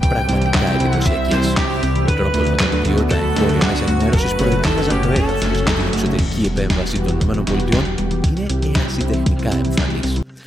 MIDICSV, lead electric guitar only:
0, 0, Header, 1, 2, 480
1, 0, Start_track
1, 0, Key_signature, 1, "minor"
1, 0, Tempo, 512821
1, 31, Time_signature, 4, 2, 24, 8
1, 9572, End_track
2, 0, Start_track
2, 0, Title_t, "Lead electric guitar"
2, 0, Program_c, 0, 29
2, 0, Note_on_c, 0, 79, 112
2, 496, Note_off_c, 0, 79, 0
2, 507, Note_on_c, 0, 79, 103
2, 835, Note_off_c, 0, 79, 0
2, 835, Note_on_c, 0, 78, 103
2, 955, Note_off_c, 0, 78, 0
2, 988, Note_on_c, 0, 76, 107
2, 1231, Note_on_c, 0, 72, 97
2, 1237, Note_off_c, 0, 76, 0
2, 1454, Note_off_c, 0, 72, 0
2, 1471, Note_on_c, 0, 67, 92
2, 1918, Note_off_c, 0, 67, 0
2, 1949, Note_on_c, 0, 71, 86
2, 2632, Note_off_c, 0, 71, 0
2, 2907, Note_on_c, 0, 69, 101
2, 3387, Note_on_c, 0, 66, 99
2, 3404, Note_off_c, 0, 69, 0
2, 3868, Note_on_c, 0, 71, 115
2, 3883, Note_off_c, 0, 66, 0
2, 4346, Note_off_c, 0, 71, 0
2, 4349, Note_on_c, 0, 69, 96
2, 4592, Note_on_c, 0, 67, 89
2, 4598, Note_off_c, 0, 69, 0
2, 4835, Note_on_c, 0, 69, 93
2, 4839, Note_off_c, 0, 67, 0
2, 5515, Note_off_c, 0, 69, 0
2, 9572, End_track
0, 0, End_of_file